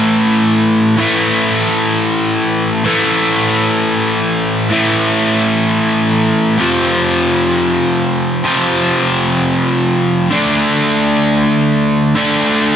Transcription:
0, 0, Header, 1, 2, 480
1, 0, Start_track
1, 0, Key_signature, 0, "minor"
1, 0, Tempo, 500000
1, 12249, End_track
2, 0, Start_track
2, 0, Title_t, "Overdriven electric guitar"
2, 0, Program_c, 0, 29
2, 0, Note_on_c, 0, 45, 85
2, 0, Note_on_c, 0, 52, 77
2, 0, Note_on_c, 0, 57, 96
2, 932, Note_off_c, 0, 45, 0
2, 936, Note_on_c, 0, 45, 83
2, 947, Note_off_c, 0, 52, 0
2, 951, Note_on_c, 0, 52, 86
2, 959, Note_off_c, 0, 57, 0
2, 962, Note_on_c, 0, 57, 89
2, 2723, Note_off_c, 0, 45, 0
2, 2727, Note_on_c, 0, 45, 86
2, 2736, Note_off_c, 0, 52, 0
2, 2740, Note_on_c, 0, 52, 98
2, 2749, Note_off_c, 0, 57, 0
2, 2753, Note_on_c, 0, 57, 94
2, 4498, Note_off_c, 0, 45, 0
2, 4510, Note_on_c, 0, 45, 73
2, 4513, Note_off_c, 0, 52, 0
2, 4524, Note_on_c, 0, 52, 88
2, 4532, Note_off_c, 0, 57, 0
2, 4536, Note_on_c, 0, 57, 92
2, 6298, Note_off_c, 0, 45, 0
2, 6306, Note_off_c, 0, 52, 0
2, 6314, Note_on_c, 0, 41, 88
2, 6329, Note_on_c, 0, 48, 80
2, 6340, Note_on_c, 0, 53, 100
2, 7896, Note_off_c, 0, 57, 0
2, 8091, Note_off_c, 0, 41, 0
2, 8102, Note_on_c, 0, 41, 91
2, 8105, Note_off_c, 0, 48, 0
2, 8115, Note_on_c, 0, 48, 81
2, 8123, Note_off_c, 0, 53, 0
2, 8127, Note_on_c, 0, 53, 91
2, 9884, Note_off_c, 0, 48, 0
2, 9888, Note_on_c, 0, 50, 87
2, 9889, Note_off_c, 0, 41, 0
2, 9897, Note_off_c, 0, 53, 0
2, 9901, Note_on_c, 0, 57, 87
2, 9910, Note_on_c, 0, 62, 92
2, 11656, Note_off_c, 0, 50, 0
2, 11667, Note_on_c, 0, 50, 84
2, 11676, Note_off_c, 0, 57, 0
2, 11680, Note_on_c, 0, 57, 94
2, 11681, Note_off_c, 0, 62, 0
2, 11692, Note_on_c, 0, 62, 100
2, 12249, Note_off_c, 0, 50, 0
2, 12249, Note_off_c, 0, 57, 0
2, 12249, Note_off_c, 0, 62, 0
2, 12249, End_track
0, 0, End_of_file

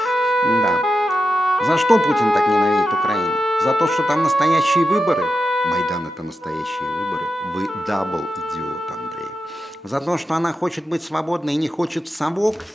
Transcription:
0, 0, Header, 1, 2, 480
1, 0, Start_track
1, 0, Tempo, 1025641
1, 23, Time_signature, 3, 2, 24, 8
1, 1942, Tempo, 1063830
1, 2422, Tempo, 1185771
1, 2902, Tempo, 1298701
1, 3862, Tempo, 1604278
1, 4322, End_track
2, 0, Start_track
2, 0, Title_t, "Cor anglais"
2, 0, Program_c, 0, 69
2, 26, Note_on_c, 0, 71, 105
2, 387, Note_off_c, 0, 71, 0
2, 389, Note_on_c, 0, 68, 91
2, 507, Note_on_c, 0, 66, 94
2, 514, Note_off_c, 0, 68, 0
2, 745, Note_on_c, 0, 71, 101
2, 752, Note_off_c, 0, 66, 0
2, 989, Note_on_c, 0, 68, 96
2, 996, Note_off_c, 0, 71, 0
2, 1341, Note_on_c, 0, 66, 83
2, 1348, Note_off_c, 0, 68, 0
2, 1465, Note_on_c, 0, 69, 97
2, 1472, Note_off_c, 0, 66, 0
2, 1822, Note_on_c, 0, 71, 83
2, 1829, Note_off_c, 0, 69, 0
2, 1943, Note_off_c, 0, 71, 0
2, 1946, Note_on_c, 0, 73, 97
2, 2306, Note_on_c, 0, 74, 84
2, 2313, Note_off_c, 0, 73, 0
2, 2425, Note_on_c, 0, 71, 85
2, 2431, Note_off_c, 0, 74, 0
2, 2772, Note_off_c, 0, 71, 0
2, 2910, Note_on_c, 0, 71, 64
2, 3380, Note_on_c, 0, 69, 49
2, 3386, Note_off_c, 0, 71, 0
2, 4101, Note_off_c, 0, 69, 0
2, 4322, End_track
0, 0, End_of_file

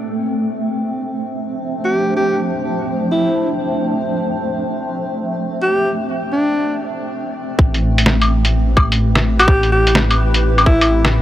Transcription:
0, 0, Header, 1, 5, 480
1, 0, Start_track
1, 0, Key_signature, 0, "minor"
1, 0, Tempo, 472441
1, 33, Time_signature, 4, 2, 24, 8
1, 11396, End_track
2, 0, Start_track
2, 0, Title_t, "Alto saxophone"
2, 0, Program_c, 0, 65
2, 1875, Note_on_c, 0, 67, 85
2, 2179, Note_off_c, 0, 67, 0
2, 2199, Note_on_c, 0, 67, 81
2, 2452, Note_off_c, 0, 67, 0
2, 3168, Note_on_c, 0, 64, 81
2, 3558, Note_off_c, 0, 64, 0
2, 5714, Note_on_c, 0, 67, 85
2, 6018, Note_off_c, 0, 67, 0
2, 6423, Note_on_c, 0, 62, 84
2, 6907, Note_off_c, 0, 62, 0
2, 9545, Note_on_c, 0, 67, 94
2, 9853, Note_off_c, 0, 67, 0
2, 9876, Note_on_c, 0, 67, 92
2, 10130, Note_off_c, 0, 67, 0
2, 10836, Note_on_c, 0, 64, 95
2, 11232, Note_off_c, 0, 64, 0
2, 11396, End_track
3, 0, Start_track
3, 0, Title_t, "Ambient pad"
3, 0, Program_c, 1, 92
3, 0, Note_on_c, 1, 57, 88
3, 0, Note_on_c, 1, 60, 75
3, 0, Note_on_c, 1, 69, 81
3, 243, Note_on_c, 1, 62, 70
3, 310, Note_on_c, 1, 72, 78
3, 373, Note_on_c, 1, 53, 84
3, 1249, Note_off_c, 1, 69, 0
3, 7710, Note_off_c, 1, 72, 0
3, 7715, Note_off_c, 1, 53, 0
3, 7966, Note_on_c, 1, 64, 93
3, 8036, Note_on_c, 1, 71, 89
3, 8125, Note_on_c, 1, 67, 94
3, 8406, Note_off_c, 1, 62, 0
3, 11396, Note_off_c, 1, 57, 0
3, 11396, Note_off_c, 1, 60, 0
3, 11396, Note_off_c, 1, 64, 0
3, 11396, Note_off_c, 1, 67, 0
3, 11396, Note_off_c, 1, 71, 0
3, 11396, End_track
4, 0, Start_track
4, 0, Title_t, "Detuned saw bass"
4, 0, Program_c, 2, 39
4, 7709, Note_on_c, 2, 33, 91
4, 11396, Note_off_c, 2, 33, 0
4, 11396, End_track
5, 0, Start_track
5, 0, Title_t, "Drums"
5, 7709, Note_on_c, 9, 36, 118
5, 7810, Note_off_c, 9, 36, 0
5, 7868, Note_on_c, 9, 42, 33
5, 7969, Note_off_c, 9, 42, 0
5, 8109, Note_on_c, 9, 42, 60
5, 8190, Note_on_c, 9, 38, 108
5, 8211, Note_off_c, 9, 42, 0
5, 8291, Note_off_c, 9, 38, 0
5, 8347, Note_on_c, 9, 42, 46
5, 8347, Note_on_c, 9, 75, 39
5, 8449, Note_off_c, 9, 42, 0
5, 8449, Note_off_c, 9, 75, 0
5, 8583, Note_on_c, 9, 42, 57
5, 8685, Note_off_c, 9, 42, 0
5, 8907, Note_on_c, 9, 75, 56
5, 8909, Note_on_c, 9, 36, 100
5, 9009, Note_off_c, 9, 75, 0
5, 9010, Note_off_c, 9, 36, 0
5, 9062, Note_on_c, 9, 42, 56
5, 9164, Note_off_c, 9, 42, 0
5, 9301, Note_on_c, 9, 38, 108
5, 9403, Note_off_c, 9, 38, 0
5, 9545, Note_on_c, 9, 42, 57
5, 9545, Note_on_c, 9, 75, 68
5, 9630, Note_on_c, 9, 36, 123
5, 9647, Note_off_c, 9, 42, 0
5, 9647, Note_off_c, 9, 75, 0
5, 9731, Note_off_c, 9, 36, 0
5, 9786, Note_on_c, 9, 42, 33
5, 9887, Note_off_c, 9, 42, 0
5, 10026, Note_on_c, 9, 42, 59
5, 10110, Note_on_c, 9, 38, 117
5, 10128, Note_off_c, 9, 42, 0
5, 10212, Note_off_c, 9, 38, 0
5, 10267, Note_on_c, 9, 42, 48
5, 10267, Note_on_c, 9, 75, 37
5, 10369, Note_off_c, 9, 42, 0
5, 10369, Note_off_c, 9, 75, 0
5, 10509, Note_on_c, 9, 42, 57
5, 10610, Note_off_c, 9, 42, 0
5, 10749, Note_on_c, 9, 42, 33
5, 10749, Note_on_c, 9, 75, 66
5, 10834, Note_on_c, 9, 36, 107
5, 10851, Note_off_c, 9, 42, 0
5, 10851, Note_off_c, 9, 75, 0
5, 10935, Note_off_c, 9, 36, 0
5, 10987, Note_on_c, 9, 42, 56
5, 10987, Note_on_c, 9, 75, 36
5, 11088, Note_off_c, 9, 42, 0
5, 11088, Note_off_c, 9, 75, 0
5, 11223, Note_on_c, 9, 38, 109
5, 11325, Note_off_c, 9, 38, 0
5, 11396, End_track
0, 0, End_of_file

